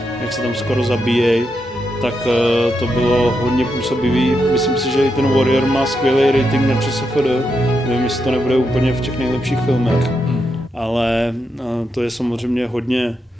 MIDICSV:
0, 0, Header, 1, 8, 480
1, 0, Start_track
1, 0, Key_signature, 4, "major"
1, 0, Tempo, 375235
1, 764, Time_signature, 3, 2, 24, 8
1, 2685, Tempo, 384862
1, 9885, Tempo, 392413
1, 11325, Tempo, 415800
1, 13211, End_track
2, 0, Start_track
2, 0, Title_t, "Violin section"
2, 0, Program_c, 0, 48
2, 35, Note_on_c, 0, 75, 118
2, 759, Note_off_c, 0, 75, 0
2, 761, Note_on_c, 0, 80, 127
2, 1477, Note_off_c, 0, 80, 0
2, 1493, Note_on_c, 0, 81, 127
2, 1972, Note_on_c, 0, 83, 110
2, 1975, Note_off_c, 0, 81, 0
2, 2683, Note_off_c, 0, 83, 0
2, 2689, Note_on_c, 0, 87, 112
2, 2928, Note_off_c, 0, 87, 0
2, 2945, Note_on_c, 0, 88, 117
2, 3177, Note_on_c, 0, 85, 115
2, 3183, Note_off_c, 0, 88, 0
2, 3644, Note_off_c, 0, 85, 0
2, 3655, Note_on_c, 0, 83, 127
2, 4370, Note_off_c, 0, 83, 0
2, 4371, Note_on_c, 0, 81, 126
2, 4607, Note_on_c, 0, 85, 127
2, 4608, Note_off_c, 0, 81, 0
2, 4842, Note_off_c, 0, 85, 0
2, 4850, Note_on_c, 0, 83, 102
2, 5075, Note_off_c, 0, 83, 0
2, 5076, Note_on_c, 0, 81, 127
2, 5550, Note_on_c, 0, 78, 127
2, 5554, Note_off_c, 0, 81, 0
2, 6049, Note_on_c, 0, 80, 127
2, 6050, Note_off_c, 0, 78, 0
2, 6513, Note_on_c, 0, 83, 127
2, 6523, Note_off_c, 0, 80, 0
2, 6986, Note_off_c, 0, 83, 0
2, 6991, Note_on_c, 0, 80, 127
2, 7491, Note_off_c, 0, 80, 0
2, 7492, Note_on_c, 0, 78, 127
2, 7954, Note_on_c, 0, 76, 127
2, 7961, Note_off_c, 0, 78, 0
2, 8178, Note_on_c, 0, 80, 127
2, 8190, Note_off_c, 0, 76, 0
2, 8928, Note_off_c, 0, 80, 0
2, 8930, Note_on_c, 0, 78, 126
2, 9399, Note_off_c, 0, 78, 0
2, 9409, Note_on_c, 0, 76, 127
2, 9638, Note_off_c, 0, 76, 0
2, 9641, Note_on_c, 0, 80, 127
2, 9884, Note_on_c, 0, 78, 115
2, 9887, Note_off_c, 0, 80, 0
2, 10378, Note_off_c, 0, 78, 0
2, 10384, Note_on_c, 0, 76, 111
2, 10615, Note_off_c, 0, 76, 0
2, 10615, Note_on_c, 0, 73, 97
2, 10705, Note_off_c, 0, 73, 0
2, 10847, Note_on_c, 0, 75, 118
2, 11313, Note_off_c, 0, 75, 0
2, 11328, Note_on_c, 0, 75, 114
2, 11804, Note_off_c, 0, 75, 0
2, 11822, Note_on_c, 0, 78, 98
2, 12281, Note_off_c, 0, 78, 0
2, 12286, Note_on_c, 0, 76, 102
2, 12538, Note_off_c, 0, 76, 0
2, 13211, End_track
3, 0, Start_track
3, 0, Title_t, "Viola section"
3, 0, Program_c, 1, 48
3, 0, Note_on_c, 1, 73, 108
3, 1241, Note_on_c, 1, 71, 83
3, 1245, Note_off_c, 1, 73, 0
3, 2201, Note_on_c, 1, 68, 96
3, 2204, Note_off_c, 1, 71, 0
3, 2673, Note_off_c, 1, 68, 0
3, 2684, Note_on_c, 1, 71, 89
3, 3176, Note_off_c, 1, 71, 0
3, 3178, Note_on_c, 1, 73, 101
3, 3644, Note_off_c, 1, 73, 0
3, 3649, Note_on_c, 1, 75, 118
3, 4119, Note_off_c, 1, 75, 0
3, 4129, Note_on_c, 1, 71, 101
3, 4611, Note_off_c, 1, 71, 0
3, 4614, Note_on_c, 1, 69, 127
3, 6528, Note_off_c, 1, 69, 0
3, 6532, Note_on_c, 1, 68, 117
3, 6995, Note_off_c, 1, 68, 0
3, 7006, Note_on_c, 1, 71, 122
3, 7947, Note_off_c, 1, 71, 0
3, 7966, Note_on_c, 1, 73, 112
3, 8442, Note_off_c, 1, 73, 0
3, 8442, Note_on_c, 1, 71, 105
3, 8935, Note_on_c, 1, 69, 106
3, 8938, Note_off_c, 1, 71, 0
3, 9398, Note_on_c, 1, 68, 117
3, 9402, Note_off_c, 1, 69, 0
3, 10808, Note_off_c, 1, 68, 0
3, 10849, Note_on_c, 1, 66, 102
3, 11329, Note_off_c, 1, 66, 0
3, 11330, Note_on_c, 1, 68, 88
3, 11815, Note_off_c, 1, 68, 0
3, 11819, Note_on_c, 1, 66, 83
3, 12058, Note_off_c, 1, 66, 0
3, 12292, Note_on_c, 1, 56, 93
3, 12293, Note_on_c, 1, 59, 93
3, 12541, Note_off_c, 1, 56, 0
3, 12542, Note_off_c, 1, 59, 0
3, 13211, End_track
4, 0, Start_track
4, 0, Title_t, "Violin section"
4, 0, Program_c, 2, 48
4, 53, Note_on_c, 2, 63, 96
4, 767, Note_on_c, 2, 68, 102
4, 768, Note_off_c, 2, 63, 0
4, 1480, Note_off_c, 2, 68, 0
4, 1500, Note_on_c, 2, 69, 104
4, 1969, Note_off_c, 2, 69, 0
4, 1980, Note_on_c, 2, 71, 115
4, 2687, Note_off_c, 2, 71, 0
4, 2691, Note_on_c, 2, 75, 127
4, 2934, Note_off_c, 2, 75, 0
4, 2943, Note_on_c, 2, 76, 118
4, 3182, Note_off_c, 2, 76, 0
4, 3190, Note_on_c, 2, 73, 116
4, 3649, Note_on_c, 2, 71, 101
4, 3650, Note_off_c, 2, 73, 0
4, 4352, Note_off_c, 2, 71, 0
4, 4380, Note_on_c, 2, 69, 104
4, 4473, Note_off_c, 2, 69, 0
4, 4615, Note_on_c, 2, 73, 127
4, 4841, Note_off_c, 2, 73, 0
4, 4842, Note_on_c, 2, 71, 108
4, 5063, Note_on_c, 2, 69, 102
4, 5070, Note_off_c, 2, 71, 0
4, 5547, Note_off_c, 2, 69, 0
4, 5554, Note_on_c, 2, 66, 111
4, 6053, Note_off_c, 2, 66, 0
4, 6056, Note_on_c, 2, 68, 124
4, 6526, Note_off_c, 2, 68, 0
4, 6529, Note_on_c, 2, 71, 118
4, 6994, Note_off_c, 2, 71, 0
4, 6998, Note_on_c, 2, 68, 127
4, 7495, Note_off_c, 2, 68, 0
4, 7495, Note_on_c, 2, 66, 118
4, 7963, Note_off_c, 2, 66, 0
4, 7973, Note_on_c, 2, 64, 121
4, 8195, Note_off_c, 2, 64, 0
4, 8199, Note_on_c, 2, 68, 123
4, 8935, Note_on_c, 2, 66, 102
4, 8938, Note_off_c, 2, 68, 0
4, 9393, Note_off_c, 2, 66, 0
4, 9399, Note_on_c, 2, 64, 117
4, 9633, Note_off_c, 2, 64, 0
4, 9643, Note_on_c, 2, 68, 106
4, 9741, Note_off_c, 2, 68, 0
4, 9884, Note_on_c, 2, 66, 116
4, 10368, Note_off_c, 2, 66, 0
4, 10381, Note_on_c, 2, 64, 113
4, 10474, Note_off_c, 2, 64, 0
4, 10613, Note_on_c, 2, 61, 96
4, 10831, Note_on_c, 2, 63, 105
4, 10835, Note_off_c, 2, 61, 0
4, 11313, Note_off_c, 2, 63, 0
4, 11328, Note_on_c, 2, 63, 113
4, 11804, Note_off_c, 2, 63, 0
4, 11814, Note_on_c, 2, 66, 95
4, 12277, Note_off_c, 2, 66, 0
4, 12287, Note_on_c, 2, 64, 97
4, 12539, Note_off_c, 2, 64, 0
4, 13211, End_track
5, 0, Start_track
5, 0, Title_t, "Harp"
5, 0, Program_c, 3, 46
5, 0, Note_on_c, 3, 45, 81
5, 0, Note_on_c, 3, 59, 67
5, 0, Note_on_c, 3, 63, 62
5, 0, Note_on_c, 3, 71, 65
5, 539, Note_on_c, 3, 44, 78
5, 582, Note_off_c, 3, 59, 0
5, 598, Note_on_c, 3, 59, 73
5, 653, Note_on_c, 3, 64, 69
5, 670, Note_off_c, 3, 45, 0
5, 695, Note_off_c, 3, 71, 0
5, 710, Note_on_c, 3, 71, 71
5, 728, Note_off_c, 3, 63, 0
5, 3420, Note_on_c, 3, 42, 94
5, 3463, Note_off_c, 3, 59, 0
5, 3478, Note_on_c, 3, 59, 72
5, 3530, Note_on_c, 3, 63, 70
5, 3551, Note_off_c, 3, 44, 0
5, 3572, Note_off_c, 3, 71, 0
5, 3587, Note_on_c, 3, 71, 76
5, 3607, Note_off_c, 3, 64, 0
5, 6304, Note_on_c, 3, 44, 96
5, 6342, Note_off_c, 3, 59, 0
5, 6357, Note_on_c, 3, 59, 83
5, 6412, Note_on_c, 3, 64, 80
5, 6430, Note_off_c, 3, 42, 0
5, 6456, Note_off_c, 3, 71, 0
5, 6471, Note_on_c, 3, 71, 78
5, 6485, Note_off_c, 3, 63, 0
5, 7740, Note_on_c, 3, 45, 90
5, 7795, Note_on_c, 3, 57, 75
5, 7838, Note_off_c, 3, 64, 0
5, 7853, Note_on_c, 3, 64, 84
5, 7872, Note_off_c, 3, 44, 0
5, 7899, Note_off_c, 3, 59, 0
5, 7908, Note_on_c, 3, 73, 81
5, 7955, Note_off_c, 3, 71, 0
5, 9180, Note_on_c, 3, 47, 102
5, 9235, Note_on_c, 3, 56, 86
5, 9275, Note_off_c, 3, 64, 0
5, 9290, Note_on_c, 3, 64, 81
5, 9309, Note_off_c, 3, 45, 0
5, 9336, Note_off_c, 3, 57, 0
5, 9349, Note_on_c, 3, 71, 81
5, 9393, Note_off_c, 3, 73, 0
5, 10609, Note_off_c, 3, 47, 0
5, 10624, Note_on_c, 3, 47, 90
5, 10681, Note_on_c, 3, 57, 73
5, 10733, Note_on_c, 3, 66, 66
5, 10771, Note_off_c, 3, 71, 0
5, 10775, Note_off_c, 3, 56, 0
5, 10786, Note_on_c, 3, 71, 68
5, 10802, Note_off_c, 3, 64, 0
5, 12201, Note_off_c, 3, 47, 0
5, 12228, Note_off_c, 3, 57, 0
5, 12253, Note_off_c, 3, 66, 0
5, 12259, Note_on_c, 3, 52, 95
5, 12278, Note_on_c, 3, 56, 88
5, 12281, Note_off_c, 3, 71, 0
5, 12295, Note_on_c, 3, 64, 95
5, 12313, Note_on_c, 3, 71, 89
5, 12331, Note_on_c, 3, 76, 85
5, 12543, Note_off_c, 3, 52, 0
5, 12543, Note_off_c, 3, 56, 0
5, 12543, Note_off_c, 3, 64, 0
5, 12543, Note_off_c, 3, 71, 0
5, 12543, Note_off_c, 3, 76, 0
5, 13211, End_track
6, 0, Start_track
6, 0, Title_t, "Timpani"
6, 0, Program_c, 4, 47
6, 9397, Note_on_c, 4, 47, 108
6, 10083, Note_off_c, 4, 47, 0
6, 10843, Note_on_c, 4, 47, 49
6, 10913, Note_off_c, 4, 47, 0
6, 11022, Note_on_c, 4, 47, 56
6, 11109, Note_off_c, 4, 47, 0
6, 11123, Note_on_c, 4, 47, 57
6, 11200, Note_off_c, 4, 47, 0
6, 11215, Note_on_c, 4, 47, 57
6, 11301, Note_off_c, 4, 47, 0
6, 11316, Note_on_c, 4, 47, 63
6, 11403, Note_off_c, 4, 47, 0
6, 11417, Note_on_c, 4, 47, 63
6, 11494, Note_off_c, 4, 47, 0
6, 11601, Note_on_c, 4, 47, 67
6, 11681, Note_off_c, 4, 47, 0
6, 11695, Note_on_c, 4, 47, 83
6, 11774, Note_off_c, 4, 47, 0
6, 11788, Note_on_c, 4, 47, 83
6, 11866, Note_off_c, 4, 47, 0
6, 11879, Note_on_c, 4, 47, 92
6, 11962, Note_off_c, 4, 47, 0
6, 11975, Note_on_c, 4, 47, 119
6, 12062, Note_off_c, 4, 47, 0
6, 12075, Note_on_c, 4, 47, 105
6, 12152, Note_off_c, 4, 47, 0
6, 12166, Note_on_c, 4, 47, 113
6, 12247, Note_off_c, 4, 47, 0
6, 12291, Note_on_c, 4, 40, 107
6, 12497, Note_off_c, 4, 40, 0
6, 13211, End_track
7, 0, Start_track
7, 0, Title_t, "Cello section"
7, 0, Program_c, 5, 48
7, 758, Note_on_c, 5, 44, 88
7, 1156, Note_off_c, 5, 44, 0
7, 2213, Note_on_c, 5, 44, 96
7, 2605, Note_off_c, 5, 44, 0
7, 3647, Note_on_c, 5, 42, 97
7, 4036, Note_off_c, 5, 42, 0
7, 5076, Note_on_c, 5, 42, 111
7, 5470, Note_off_c, 5, 42, 0
7, 6523, Note_on_c, 5, 44, 109
7, 6918, Note_off_c, 5, 44, 0
7, 7963, Note_on_c, 5, 45, 99
7, 8357, Note_off_c, 5, 45, 0
7, 9399, Note_on_c, 5, 47, 95
7, 9797, Note_off_c, 5, 47, 0
7, 10847, Note_on_c, 5, 47, 90
7, 11242, Note_off_c, 5, 47, 0
7, 12294, Note_on_c, 5, 40, 99
7, 12542, Note_off_c, 5, 40, 0
7, 13211, End_track
8, 0, Start_track
8, 0, Title_t, "Double bass section"
8, 0, Program_c, 6, 48
8, 764, Note_on_c, 6, 32, 89
8, 1159, Note_off_c, 6, 32, 0
8, 2197, Note_on_c, 6, 32, 95
8, 2597, Note_off_c, 6, 32, 0
8, 3637, Note_on_c, 6, 30, 117
8, 4030, Note_off_c, 6, 30, 0
8, 5071, Note_on_c, 6, 30, 108
8, 5467, Note_off_c, 6, 30, 0
8, 6516, Note_on_c, 6, 32, 101
8, 6914, Note_off_c, 6, 32, 0
8, 7953, Note_on_c, 6, 33, 117
8, 8352, Note_off_c, 6, 33, 0
8, 9398, Note_on_c, 6, 35, 116
8, 9797, Note_off_c, 6, 35, 0
8, 10841, Note_on_c, 6, 35, 107
8, 11239, Note_off_c, 6, 35, 0
8, 12282, Note_on_c, 6, 28, 110
8, 12536, Note_off_c, 6, 28, 0
8, 13211, End_track
0, 0, End_of_file